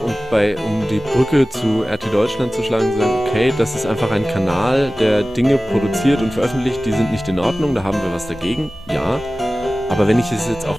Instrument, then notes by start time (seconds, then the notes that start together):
harpsichord
0.07 D3 C5
0.57 E3 B4
0.81 D3
1.05 C3 A4
1.11 G4
1.20 A4
1.54 B2 D5
2.02 A2 C5
2.26 B4
2.53 A4
2.79 G4
3.00 B2 F#4
3.26 C3
3.49 D3 A4
3.74 C3
3.98 D3 B4
4.24 E3
4.49 D3 C5
4.74 C3
4.97 B2 D5
5.44 A2 E5
5.68 G2
5.93 F2 F5
6.17 A2
6.42 B2 G5
6.68 C3
6.92 D3 E5
7.43 F3 D5
7.92 E3 C5
8.42 D5
8.89 D3 E5
9.13 C3
9.39 B2 F5
9.63 C3
9.90 D3 G5
10.13 F3
10.38 E3 A5
10.64 D3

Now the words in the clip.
um, bei, um die Brücke zu RT Deutschland zu schlagen, zu sagen, okay, das ist einfach ein Kanal, der Dinge produziert und veröffentlicht, die sind nicht in Ordnung, da haben wir was dagegen, ja. Aber wenn ich es jetzt auch